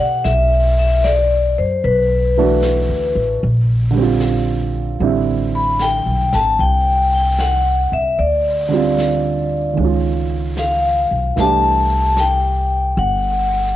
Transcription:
Already playing: E3 A3 D4 G4
0.00 B2 F#5
0.24 B1 E5, brush sweep, snare
0.79 E5
1.04 D5, snare, hi-hat pedal
1.58 F#2 C5
1.83 B1 B4, brush sweep
2.37 E3 A3 D4 F#4
2.62 snare, hi-hat pedal
2.89 D2
3.15 A1
3.41 A#1, brush sweep
3.91 D3 G3
3.98 C4
4.02 F4
4.20 snare, hi-hat pedal
5.00 A1 D3 G3 C4 E4, brush sweep
5.55 B5
5.79 G5, snare, hi-hat pedal
6.06 B1
6.33 G#1 A5, snare
6.59 C2 G5, brush sweep
7.14 G5
7.39 F#5, snare, hi-hat pedal
7.92 C2 E5
8.18 D2 D5, brush sweep
8.69 D3 G3 C4
8.74 F4
8.98 snare, hi-hat pedal
9.73 C#2 D#3 G#3
9.78 C#4, brush sweep
9.85 F4
10.57 F5, snare, hi-hat pedal
11.11 B1
11.36 C2 E3 A3, brush sweep, snare
11.40 D4 G4 A5
12.17 G5, snare, hi-hat pedal
12.97 G1 F#5, brush sweep

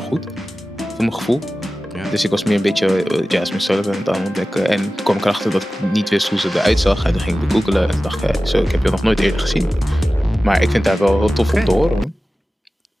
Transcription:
Already playing: D2 D3 F3 C4 D4 F4 D5, riser
0.01 G4
0.07 C5
0.16 cross-stick
0.27 cross-stick
0.37 snare
0.48 closed hi-hat
0.58 E5, closed hi-hat
0.79 E4 E5, snare, closed hi-hat
0.90 closed hi-hat
1.00 cross-stick, closed hi-hat
1.21 snare, closed hi-hat
1.32 closed hi-hat
1.42 D4 D5, closed hi-hat
1.48 closed hi-hat
1.63 A2 E3 A3 C4 G4, snare, closed hi-hat
1.84 cross-stick
1.95 cross-stick
2.05 D4 D5, snare
2.16 closed hi-hat
2.26 closed hi-hat
2.37 cross-stick
2.47 snare, closed hi-hat
2.58 closed hi-hat
2.68 E4 E5, closed hi-hat
2.89 snare, closed hi-hat
3.00 closed hi-hat
3.10 cross-stick, closed hi-hat
3.15 closed hi-hat
3.31 A#2 F3 C4 D4 F4 C5, snare, closed hi-hat
3.46 D5
3.52 A#3, snare
3.73 snare
3.84 closed hi-hat
3.94 snare, closed hi-hat
4.15 C4 C5, snare, closed hi-hat
4.26 closed hi-hat
4.36 snare, closed hi-hat
4.57 snare, closed hi-hat
4.68 closed hi-hat
4.78 snare, closed hi-hat
4.83 closed hi-hat
4.99 C4 C5, snare, closed hi-hat
5.10 snare
5.20 snare
5.31 snare
5.41 C4 C5, snare
5.52 snare, closed hi-hat
5.62 snare, closed hi-hat
5.73 snare
5.83 C4 C5, reverse cymbal
6.04 C4 C5
6.25 C4 C5, snare
6.39 snare
6.46 C4 C5
6.53 snare
6.67 D2 D3 A3 E4 F4, kick, closed hi-hat, crash, impact
6.88 A1
6.99 kick
7.20 D2, closed hi-hat
7.30 closed hi-hat
7.51 snare, closed hi-hat
7.62 closed hi-hat
7.72 D2, closed hi-hat
7.93 D2, closed hi-hat
8.04 closed hi-hat
8.14 cross-stick, closed hi-hat
8.19 closed hi-hat
8.35 F1, closed hi-hat
8.66 kick, snare
8.76 C2
8.87 closed hi-hat
8.97 closed hi-hat
9.18 F1, snare, closed hi-hat
9.29 closed hi-hat
9.39 closed hi-hat
9.50 cross-stick
9.60 F1, closed hi-hat
9.71 kick, closed hi-hat
9.81 D2, closed hi-hat
9.87 closed hi-hat
9.92 cross-stick
10.02 D2, kick, closed hi-hat
10.23 A1
10.34 kick
10.55 D2, closed hi-hat
10.65 closed hi-hat
10.86 snare, closed hi-hat
10.97 closed hi-hat
11.07 D2, closed hi-hat
11.28 D2, closed hi-hat
11.39 closed hi-hat
11.49 cross-stick, closed hi-hat
11.55 closed hi-hat
11.70 F1, closed hi-hat

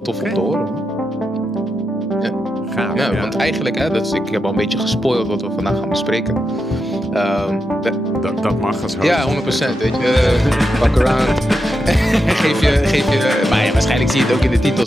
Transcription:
Already playing: G3 A3 C4 D4 E4 C5
0.10 D4
0.22 shaker
0.32 G3, shaker
0.45 shaker
0.54 D4
0.67 shaker
0.76 shaker
0.89 A3, shaker
0.99 C4
1.11 shaker
1.21 A3, shaker
1.34 shaker
1.44 E4
1.56 G3, shaker
1.66 shaker
1.79 shaker
1.88 D4
2.01 shaker
2.11 G3, shaker
2.23 shaker
2.33 C4
2.45 C4, shaker
2.56 shaker
2.68 E4, shaker
2.78 G3
2.90 A4, shaker
3.00 A3 G4, shaker
3.13 high conga, low conga, shaker
3.23 E4
3.35 G3, shaker
3.45 high conga, shaker
3.58 shaker
3.67 D4
3.80 high conga, shaker
3.90 G3, shaker
4.02 shaker
4.12 D4, high conga
4.25 shaker
4.35 shaker
4.47 A3, shaker
4.57 C4, high conga
4.70 shaker
4.80 A3, shaker
4.92 high conga, low conga, shaker
5.02 E4
5.14 G3, shaker
5.24 high conga, shaker
5.37 shaker
5.47 D4
5.59 high conga, shaker
5.69 G3, low conga, shaker
5.81 shaker
5.91 D4, high conga
6.04 shaker
6.14 shaker
6.26 A3, low conga, shaker
6.36 C4, high conga
6.49 shaker
6.58 A3, riser, shaker
6.71 high conga, low conga, shaker
6.81 E4
6.93 G3, shaker
7.03 high conga, shaker
7.16 shaker
7.25 D4
7.38 high conga, shaker
7.48 G3, shaker
7.60 shaker
7.70 D4, high conga
7.83 shaker
7.93 shaker
8.05 A3, shaker
8.15 C4, high conga
8.27 shaker
8.37 A3, shaker
8.50 high conga, low conga, shaker
8.60 E4
8.72 G3, shaker
8.82 high conga, shaker
8.95 shaker
9.05 D4
9.17 high conga, shaker
9.27 G3, low conga, shaker
9.40 shaker
9.49 C4, high conga
9.62 shaker
9.72 shaker
9.84 A3, low conga, shaker
9.94 C4, high conga
10.07 shaker
10.17 A1 A3 E4 C5, kick, ride, sub drop, shaker
10.29 shaker
10.39 E4, ride
10.51 A2 G3, shaker
10.61 snare, clap, ride, shaker
10.74 snare, shaker
10.83 A1 D4, kick, ride
10.96 kick, shaker
11.06 G3, ride, shaker
11.19 snare, shaker
11.28 A1 D4, ride
11.41 A2, shaker
11.51 snare, clap, ride, shaker
11.63 A3, snare, shaker
11.73 C4, ride
11.86 A1, ride, shaker
11.95 A1 A3, kick, ride, shaker
12.08 shaker
12.18 E4, ride
12.30 A2 G3, shaker
12.40 snare, clap, ride, shaker
12.53 snare, shaker
12.63 A1 D4, kick, ride
12.76 kick, shaker
12.85 A1 G3, open hi-hat, shaker
12.98 snare, shaker
13.08 A2 D4, ride
13.21 shaker
13.30 clap, ride, shaker
13.43 A3, snare, shaker
13.53 A2 C4, snare, ride
13.65 snare, shaker
13.75 A1 A3, kick, ride, shaker
13.88 shaker
13.97 E4, ride
14.10 A2 G3, shaker
14.20 snare, clap, ride, shaker
14.32 snare, shaker
14.42 A1 D4, kick, ride
14.55 kick, shaker
14.65 G3, ride, shaker
14.77 snare, shaker

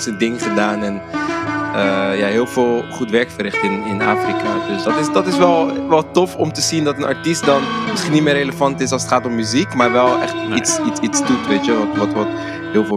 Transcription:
Already playing: E2 A2 E3
0.16 E3
0.41 E4
0.79 E2
1.13 D4
1.28 E4
1.41 A2
1.47 D4
1.82 C#4
2.03 E3
2.66 E3
3.27 E2
3.54 A4
3.89 A2
4.01 F#4
4.24 E4
4.45 E4
4.52 E3
4.89 D4
5.14 E3
5.32 C#4
5.75 E2
6.37 A2
7.00 E3
7.43 A3
7.61 E3
7.87 E3
8.23 E2
8.85 A2
9.42 A2
9.80 F#4
10.03 E3 E4
10.66 E3 D4
11.12 C#4
11.25 A3
11.29 E2
11.48 C#4
11.68 D4
11.92 A2 D4
12.15 E4
12.53 E3

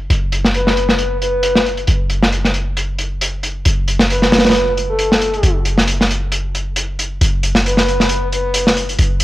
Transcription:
0.00 shaker
0.10 F#1, closed hi-hat
0.32 closed hi-hat
0.45 snare
0.54 B4, closed hi-hat
0.67 snare
0.77 closed hi-hat
0.89 snare
0.98 closed hi-hat
1.21 B4, closed hi-hat
1.43 closed hi-hat
1.55 snare
1.66 closed hi-hat
1.77 closed hi-hat
1.87 F#1, closed hi-hat
2.10 closed hi-hat, shaker
2.23 snare
2.32 closed hi-hat
2.45 snare
2.54 closed hi-hat
2.77 closed hi-hat
2.99 closed hi-hat
3.11 shaker
3.21 closed hi-hat
3.43 closed hi-hat
3.55 shaker
3.65 F#1, closed hi-hat
3.88 closed hi-hat
3.99 snare
4.10 B4, closed hi-hat
4.22 snare
4.32 snare, closed hi-hat
4.38 snare, closed hi-hat
4.44 snare, closed hi-hat
4.50 snare, closed hi-hat
4.54 closed hi-hat
4.77 closed hi-hat, shaker
4.89 A4
4.99 closed hi-hat
5.12 snare
5.22 closed hi-hat
5.34 closed hi-hat
5.43 F#1, closed hi-hat
5.65 closed hi-hat, shaker
5.78 snare
5.88 closed hi-hat
6.01 snare
6.11 closed hi-hat
6.32 closed hi-hat
6.45 shaker
6.55 closed hi-hat
6.67 shaker
6.76 closed hi-hat
6.89 shaker
6.99 closed hi-hat, shaker
7.11 shaker
7.21 F#1, closed hi-hat
7.43 closed hi-hat, shaker
7.55 snare
7.66 B4, closed hi-hat
7.77 snare
7.88 closed hi-hat, shaker
8.00 snare
8.09 closed hi-hat
8.32 B4, closed hi-hat
8.54 closed hi-hat
8.67 snare
8.77 closed hi-hat
8.89 closed hi-hat, shaker
8.99 F#1, closed hi-hat
9.20 closed hi-hat

